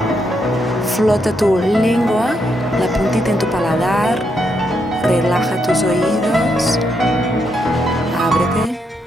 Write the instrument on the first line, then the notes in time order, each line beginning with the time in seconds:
grand piano
Already playing: A2 A4 C#5 F#5
0.09 F#3 C#4 F#4 D#5
0.31 C#5
0.41 B1 B2 F#4 B4 D#5
0.75 F#3 B3 F#4
1.07 F#1 F#2
1.40 F#3 B3 F#4 E5
1.62 F#5
1.73 E1 E2 E5
1.94 G#5
2.07 G#3 B3 E4 F#5
2.28 E5
2.40 B1 B2
2.63 D#5
2.72 A#1 A#2 E5
2.94 E5
3.04 B1 B2 D#5
3.25 C#5
3.38 A3 B3 F#4 B4
3.59 C#5
3.69 F#1 F#2 D#5
3.92 B4
4.03 A3 B3 F#4 F#5
4.24 G#5
4.36 F#1 F#2 F#5
4.59 A5
4.70 A3 B3 D#4 G#5
4.91 F#5
5.03 B1 B2 D#5
5.24 E5
5.35 A3 B3 D#4 F#5
5.57 F#5
5.68 G#1 G#2 E5
5.89 D#5
6.01 G#3 B3 E4 C#5
6.23 D#5
6.34 G#1 G#2 E5
6.56 C#5
6.66 A#1 A#2
6.93 F5
6.99 B1 B2 F#5
7.32 A3 B3 D#4
7.54 G#5
7.65 E1 E2
7.86 B5
7.98 G#3 B3 E4
8.19 D#6
8.30 F#1 F#2 C#6
8.63 F#3